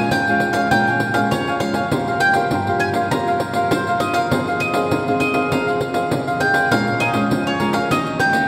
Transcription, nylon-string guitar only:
0.00 0.21 G#3 medium
0.00 0.21 C#4 medium
0.00 0.21 F4 medium
0.12 0.69 F2 medium
0.28 0.52 G#3 medium
0.28 0.53 C#4 medium
0.28 0.53 F4 medium
0.54 0.66 G#3 medium
0.54 0.66 C#4 medium
0.54 0.66 F4 medium
0.72 1.29 A#2 medium
0.72 1.00 G#3 soft
0.72 1.00 C#4 medium
0.72 1.01 F4 medium
1.15 1.56 G#3 medium
1.15 1.56 C#4 medium
1.15 1.56 F4 medium
1.32 1.89 F2 medium
1.61 1.79 G#3 medium
1.61 1.79 C#4 medium
1.61 1.79 F4 medium
1.92 2.49 C3 medium
1.92 2.20 A#3 medium
1.92 2.20 F4 medium
1.92 2.21 G4 medium
2.35 2.61 A#3 medium
2.35 2.61 F4 medium
2.35 2.61 G4 medium
2.52 3.09 G2 medium
2.68 2.93 A#3 medium
2.68 2.93 F4 medium
2.68 2.93 G4 medium
2.95 3.06 A#3 medium
2.95 3.06 F4 medium
2.95 3.06 G4 medium
3.12 3.69 C3 medium
3.12 3.40 A#3 medium
3.12 3.40 F4 soft
3.12 3.41 G4 medium
3.54 3.96 A#3 medium
3.54 3.96 F4 medium
3.54 3.96 G4 medium
3.71 4.29 G2 medium
4.00 4.26 A#3 medium
4.00 4.27 F4 medium
4.00 4.27 G4 medium
4.32 4.89 F3 medium
4.32 4.72 C4 medium
4.32 4.72 D#4 soft
4.32 4.72 G#4 medium
4.74 5.01 C4 medium
4.74 5.01 D#4 medium
4.74 5.01 G#4 medium
4.92 5.49 C3 medium
5.08 5.33 C4 medium
5.08 5.33 D#4 medium
5.08 5.33 G#4 medium
5.34 5.46 C4 medium
5.34 5.46 D#4 medium
5.34 5.46 G#4 medium
5.52 6.09 F3 medium
5.52 5.80 C4 soft
5.52 5.80 D#4 medium
5.52 5.80 G#4 medium
5.94 6.36 C4 medium
5.94 6.36 D#4 medium
5.94 6.36 G#4 medium
6.12 6.69 C3 medium
6.41 6.66 C4 soft
6.41 6.66 D#4 medium
6.41 6.67 G#4 medium
6.72 7.29 A#2 medium
6.72 7.00 G#3 medium
6.72 7.00 C#4 medium
6.72 7.00 F4 medium
7.14 7.56 G#3 medium
7.14 7.56 C#4 medium
7.14 7.56 F4 medium
7.32 7.88 F3 medium
7.60 7.86 G#3 soft
7.60 7.86 C#4 medium
7.60 7.86 F4 medium
7.92 8.48 D#3 medium
7.92 8.32 A#3 medium
7.92 8.32 C#4 medium
7.92 8.32 G4 medium
8.34 8.48 A#3 medium
8.34 8.48 C#4 medium
8.34 8.48 G4 medium

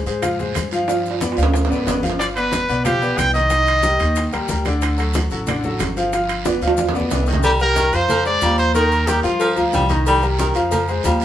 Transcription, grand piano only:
0.06 0.20 G#3 medium
0.06 0.20 G#4 medium
0.06 0.20 C5 medium
0.22 0.36 F3 medium
0.22 0.36 F4 medium
0.22 0.36 F5 medium
0.39 0.66 G#3 medium
0.39 0.66 G#4 medium
0.39 0.66 C5 medium
0.72 0.85 F3 medium
0.72 0.86 F4 medium
0.72 0.86 F5 medium
0.89 1.15 F3 medium
0.89 1.16 F4 medium
0.89 1.16 F5 medium
1.21 1.34 B3 medium
1.21 1.34 B4 medium
1.21 1.35 D5 medium
1.37 1.64 F3 medium
1.37 1.64 F4 medium
1.37 1.64 F5 medium
1.70 1.83 B3 medium
1.70 1.84 B4 medium
1.70 1.84 D5 medium
1.87 2.00 B3 medium
1.87 2.00 B4 medium
1.87 2.00 D5 medium
2.03 2.30 F3 medium
2.03 2.30 F4 medium
2.03 2.30 F5 medium
2.37 2.63 B3 medium
2.37 2.64 B4 medium
2.37 2.64 D5 medium
2.69 2.82 B3 medium
2.69 2.82 B4 medium
2.69 2.83 D5 medium
2.85 2.98 F3 medium
2.85 2.99 F4 medium
2.85 2.99 F5 medium
3.02 3.28 B3 medium
3.02 3.29 B4 medium
3.02 3.29 D5 medium
3.35 3.48 D#3 medium
3.35 3.48 D#4 medium
3.35 3.48 D#5 medium
3.51 3.78 D#3 medium
3.51 3.78 D#4 medium
3.51 3.78 D#5 medium
3.84 3.97 G3 medium
3.84 3.98 G4 medium
3.84 3.98 A#4 medium
4.00 4.27 D#3 medium
4.00 4.27 D#4 medium
4.00 4.27 D#5 medium
4.32 4.46 G3 medium
4.32 4.46 G4 medium
4.32 4.46 A#4 medium
4.49 4.62 G3 medium
4.49 4.62 G4 medium
4.49 4.63 A#4 medium
4.66 4.92 D3 medium
4.66 4.92 D4 medium
4.66 4.93 D5 medium
4.98 5.25 F#3 medium
4.98 5.25 F#4 medium
4.98 5.25 A4 medium
5.31 5.44 F#3 medium
5.31 5.45 F#4 medium
5.31 5.45 A4 medium
5.47 5.61 D3 medium
5.47 5.61 D4 medium
5.47 5.61 D5 medium
5.64 5.91 F#3 medium
5.64 5.91 F#4 medium
5.64 5.91 A4 medium
5.97 6.10 F3 medium
5.97 6.10 F4 medium
5.97 6.10 F5 medium
6.13 6.40 F3 medium
6.13 6.40 F4 medium
6.13 6.40 F5 medium
6.45 6.59 B3 medium
6.45 6.59 B4 medium
6.45 6.59 D5 medium
6.62 6.89 F3 medium
6.62 6.89 F4 medium
6.62 6.89 F5 medium
6.94 7.08 B3 medium
6.94 7.08 B4 medium
6.94 7.08 D5 medium
7.11 7.24 B3 medium
7.11 7.24 B4 medium
7.11 7.25 D5 medium
7.28 7.41 D#3 medium
7.28 7.41 D#4 medium
7.28 7.41 D#5 medium
7.61 7.87 G3 medium
7.61 7.88 G4 medium
7.61 7.88 A#4 medium
7.92 8.20 F3 medium
7.92 8.20 F4 medium
7.92 8.20 F5 medium
8.25 8.39 G#3 medium
8.25 8.39 G#4 medium
8.25 8.39 C5 medium
8.41 8.68 F3 medium
8.41 8.69 F4 medium
8.41 8.69 F5 medium
8.75 9.02 D#3 medium
8.75 9.02 D#4 medium
8.75 9.02 D#5 medium
9.07 9.21 G3 medium
9.07 9.21 G4 medium
9.07 9.21 A#4 medium
9.23 9.51 F3 medium
9.23 9.51 F4 medium
9.23 9.51 F5 medium
9.56 9.83 F3 medium
9.56 9.83 F4 medium
9.56 9.83 F5 medium
9.90 10.17 D#3 loud
9.90 10.17 D#4 medium
9.90 10.17 D#5 medium
10.22 10.49 G3 medium
10.22 10.50 G4 medium
10.22 10.50 A#4 medium
10.55 10.82 F3 medium
10.55 10.82 F4 medium
10.55 10.82 F5 medium
10.89 11.02 G#3 medium
10.89 11.02 G#4 medium
10.89 11.02 C5 medium
11.05 11.24 F3 medium
11.05 11.24 F4 medium
11.05 11.24 F5 medium

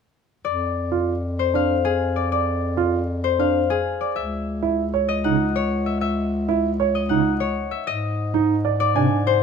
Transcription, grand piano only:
0.92 1.12 F4 medium
1.54 1.74 D4 medium
2.77 2.97 F4 medium
3.39 3.59 D4 medium
4.63 4.83 E4 medium
4.94 5.14 C#5 medium
5.25 5.45 D#4 medium
6.49 6.69 E4 medium
6.80 7.00 C#5 medium
7.11 7.31 D#4 medium
8.34 8.54 D#4 medium
8.65 8.85 D5 medium
8.95 9.16 D4 medium

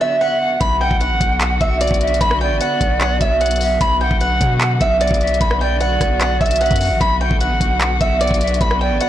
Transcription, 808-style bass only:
0.61 0.90 B1 loud
0.91 1.12 B1 loud
1.11 1.20 A1 loud
1.21 1.59 B1 loud
1.61 1.90 B1 loud
1.91 2.20 B1 loud
2.21 2.52 B1 loud
2.51 2.60 A1 loud
2.81 3.19 B1 loud
3.21 3.78 B1 loud
3.81 4.10 B1 loud
4.11 4.40 B1 loud
4.41 4.79 B2 loud
4.81 5.10 B1 loud
5.11 5.40 B1 loud
5.41 5.98 B1 loud
6.01 6.39 B1 loud
6.41 6.70 B1 loud
6.71 6.92 F#2 loud
6.91 7.00 A1 loud
7.01 7.30 B1 loud
7.31 7.52 B1 loud
7.51 7.60 A1 loud
7.61 7.99 B1 loud
8.01 8.30 B1 loud
8.31 8.60 B1 loud
8.61 8.92 B1 loud
8.91 9.00 A1 loud

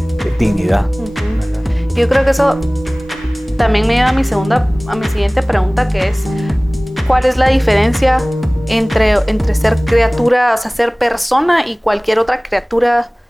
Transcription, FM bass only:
0.00 0.11 E2 medium
0.09 0.17 C#2 loud
0.82 0.90 B1 medium
1.30 1.85 G#1 medium
1.90 2.04 E2 medium
2.03 2.11 C#2 loud
2.62 2.80 C#2 medium
2.87 2.96 C#2 medium
3.24 3.32 B1 medium
3.48 3.56 G#1 medium
3.59 3.69 F1 medium
3.83 3.98 G#1 medium
3.96 4.04 F1 loud
4.69 4.77 D#1 medium
5.17 5.72 C2 medium
5.77 5.91 G#1 medium
5.90 5.98 F1 loud
6.50 6.67 F1 medium
6.74 6.83 F1 medium
7.11 7.19 D#1 medium
7.35 7.43 C2 medium
7.46 7.56 C2 loud
7.70 7.85 D#2 medium
7.84 7.92 C2 loud
8.56 8.64 A#1 medium
9.04 9.59 G1 medium
9.64 9.79 D#2 medium
9.77 9.85 C2 loud

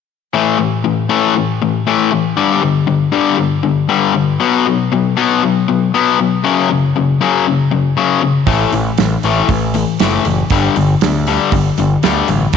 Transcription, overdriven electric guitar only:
0.34 0.57 A2 medium
0.34 0.58 E3 medium
0.34 0.58 A3 medium
0.58 0.81 A2 medium
0.58 0.82 E3 medium
0.84 1.07 A2 medium
0.84 1.07 E3 medium
1.09 1.33 A2 medium
1.09 1.34 E3 medium
1.09 1.34 A3 medium
1.36 1.59 A2 medium
1.36 1.59 E3 medium
1.62 1.84 A2 medium
1.62 1.84 E3 medium
1.87 2.10 A2 medium
1.87 2.10 E3 medium
1.87 2.11 A3 medium
2.12 2.35 A2 medium
2.12 2.35 E3 medium
2.37 2.61 G2 medium
2.37 2.61 D3 medium
2.37 2.61 G3 medium
2.62 2.85 G2 medium
2.62 2.85 D3 medium
2.87 3.10 G2 medium
2.87 3.10 D3 medium
3.12 3.36 G2 medium
3.12 3.37 D3 medium
3.12 3.37 G3 medium
3.38 3.61 G2 medium
3.38 3.61 D3 medium
3.63 3.86 G2 medium
3.63 3.86 D3 medium
3.89 4.13 G2 medium
3.89 4.13 D3 medium
3.89 4.13 G3 medium
4.15 4.38 G2 medium
4.15 4.38 D3 medium
4.40 4.64 B2 medium
4.40 4.64 F#3 medium
4.40 4.64 B3 medium
4.66 4.89 B2 medium
4.66 4.89 F#3 medium
4.92 5.14 B2 medium
4.92 5.15 F#3 medium
5.17 5.41 B2 medium
5.17 5.41 F#3 medium
5.17 5.41 B3 medium
5.43 5.65 B2 medium
5.43 5.66 F#3 medium
5.68 5.91 B2 medium
5.68 5.91 F#3 medium
5.94 6.17 B2 medium
5.94 6.17 F#3 medium
5.94 6.18 B3 medium
6.19 6.41 B2 soft
6.19 6.42 F#3 medium
6.44 6.68 F#2 medium
6.44 6.68 C#3 medium
6.44 6.68 F#3 medium
6.70 6.92 F#2 medium
6.70 6.93 C#3 medium
6.96 7.18 F#2 medium
6.96 7.18 C#3 medium
7.21 7.44 F#2 medium
7.21 7.45 C#3 medium
7.21 7.45 F#3 medium
7.47 7.69 F#2 medium
7.47 7.70 C#3 medium
7.71 7.94 F#2 soft
7.71 7.94 C#3 medium
7.97 8.20 F#2 medium
7.97 8.21 C#3 medium
7.97 8.21 F#3 medium
8.22 8.45 F#2 medium
8.22 8.45 C#3 medium
8.47 8.71 A2 medium
8.47 8.71 E3 medium
8.47 8.71 A3 medium
8.73 8.96 A2 soft
8.73 8.96 E3 medium
8.98 9.21 A2 medium
8.98 9.21 E3 medium
9.24 9.48 A2 medium
9.24 9.48 E3 medium
9.24 9.48 A3 medium
9.49 9.72 A2 medium
9.49 9.72 E3 medium
9.75 9.97 A2 medium
9.75 9.98 E3 medium
10.00 10.24 A2 medium
10.00 10.24 E3 medium
10.00 10.24 A3 medium
10.26 10.48 A2 medium
10.26 10.49 E3 medium
10.51 10.75 G2 medium
10.51 10.75 D3 medium
10.51 10.75 G3 medium
10.76 10.99 G2 soft
10.76 10.99 D3 medium
11.03 11.25 G2 medium
11.03 11.25 D3 medium
11.28 11.51 G2 medium
11.28 11.51 D3 medium
11.28 11.51 G3 medium
11.53 11.75 G2 medium
11.53 11.76 D3 medium
11.78 12.01 G2 medium
11.78 12.01 D3 medium
12.03 12.27 G2 medium
12.03 12.27 D3 medium
12.03 12.28 G3 medium
12.29 12.51 G2 medium
12.29 12.52 D3 medium

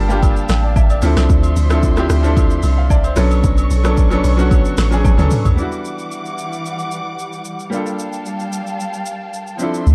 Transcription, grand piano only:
0.00 0.09 G3 medium
0.00 0.09 A#3 medium
0.00 0.10 D4 medium
0.00 0.11 F4 medium
0.00 0.12 G4 loud
0.00 1.05 A4 loud
0.09 0.52 G3 medium
0.09 0.52 A#3 medium
0.09 0.52 D4 medium
0.09 0.53 F4 medium
0.09 0.53 G4 loud
0.64 0.76 D5 medium
0.76 0.89 E5 medium
0.90 1.16 D5 medium
1.02 1.56 F3 loud
1.02 1.56 C4 medium
1.02 1.57 D4 medium
1.02 1.57 E4 medium
1.02 1.57 A4 loud
1.69 1.91 F3 medium
1.69 1.91 C4 medium
1.69 1.92 D4 medium
1.69 1.92 E4 medium
1.69 1.92 A4 medium
1.96 2.18 F3 medium
1.96 2.18 C4 medium
1.96 2.19 D4 medium
1.96 2.19 E4 medium
1.96 2.19 G4 loud
2.23 2.66 F3 medium
2.23 2.66 C4 medium
2.23 2.66 D4 medium
2.23 2.67 E4 medium
2.23 2.67 A4 loud
2.78 2.90 F5 medium
2.90 3.04 D5 medium
3.04 3.30 C5 medium
3.16 3.70 F#3 loud
3.16 3.70 B3 medium
3.16 3.71 C#4 medium
3.16 3.71 D4 medium
3.16 3.71 A4 loud
3.83 4.05 F#3 medium
3.83 4.06 B3 medium
3.83 4.06 C#4 medium
3.83 4.06 D4 medium
3.83 4.07 A4 loud
4.10 4.32 F#3 medium
4.10 4.32 B3 medium
4.10 4.33 C#4 medium
4.10 4.33 D4 medium
4.10 4.34 A4 loud
4.37 4.80 F#3 medium
4.37 4.80 B3 medium
4.37 4.81 C#4 medium
4.37 4.81 D4 medium
4.37 4.81 F#4 loud
4.91 5.12 F#3 medium
4.91 5.13 B3 medium
4.91 5.13 C#4 medium
4.91 5.14 D4 medium
4.91 5.14 G#4 loud
5.17 5.50 F#3 medium
5.17 5.50 B3 medium
5.17 5.51 C#4 medium
5.17 5.51 D4 medium
5.17 5.51 A4 loud
5.56 7.67 G3 medium
5.56 7.68 B3 medium
5.56 7.69 D4 medium
5.60 7.69 E4 medium
5.60 7.70 F#4 medium
7.70 9.55 G3 medium
7.70 9.56 A#3 medium
7.70 9.56 D4 medium
7.74 9.57 F4 medium
7.74 9.58 A4 medium
9.57 9.94 F3 medium
9.57 9.94 C4 medium
9.57 9.94 D4 medium
9.62 9.94 E4 medium
9.62 9.94 A4 medium

